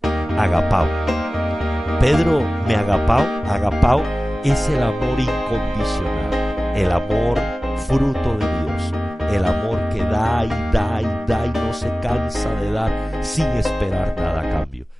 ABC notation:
X:1
M:4/4
L:1/16
Q:1/4=114
K:Eb
V:1 name="Grand piano"
[B,EGe]2 [B,EGe]2 [B,EGe]2 [B,EGe]2 [B,EGc]2 [B,EGe]2 [B,EGe]2 [B,EGe]2 | [B,EGf]2 [B,EGe]2 [B,EGf]2 [B,EGe]2 [B,EGe]2 [B,EGe]2 [B,EGf]2 [CEAde]2- | [CEAde]2 [CEAf]2 [CEAe]2 [CEAc]2 [CEAc]2 [CEAe]2 [CEAd]2 [CEAe]2 | [CEAe]2 [CEAe]2 [CEAe]2 [CEAe]2 [CEAf]2 [CEAc]2 [CEAd]2 [CEAd]2 |
[B,EGe]2 [B,EGf]2 [B,EGe]2 [B,EGe]2 [B,EGe]2 [B,EGe]2 [B,EGe]2 [B,EGe]2 | [B,EGf]2 [B,EGe]2 [B,EGe]2 [B,EGe]2 [B,EGd]2 [B,EGe]2 [B,EGe]2 [CEAe]2- | [CEAe]2 [CEAe]2 [CEAe]2 [CEAe]2 [CEAc]2 [CEAe]2 [CEAe]2 [CEAe]2 |]
V:2 name="Grand piano" clef=bass
E,6 z8 z2 | E,6 z8 A,,2- | A,,4 z8 z2 A,,2- | A,,4 z12 |
E,6 z8 z2 | E,6 z8 A,,2- | A,,4 z8 z2 A,,2 |]
V:3 name="Horn section"
[G,B,EB]16- | [G,B,EB]12 z2 [A,CEc]2- | [A,CEc]16- | [A,CEc]12 z4 |
z16 | z16 | z16 |]
V:4 name="Analog synth bass" clef=bass
E,,2 F,,4 E,,4 F,,2 E,,2 _F,,2 | E,,2 F,,4 E,,3 z F,, E,, E,,2 A,,,2- | A,,,2 G,,,4 A,,,4 G,,,2 A,,,2 =A,,,2 | A,,,2 B,,,4 A,,,4 B,,,2 A,,,2 _F,,2 |
E,,2 F,,4 E,,4 F,,2 E,,2 _F,,2 | E,,2 F,,4 E,,4 F,,2 E,,2 A,,,2- | A,,,2 G,,,4 A,,,4 G,,,2 A,,,2 =A,,,2 |]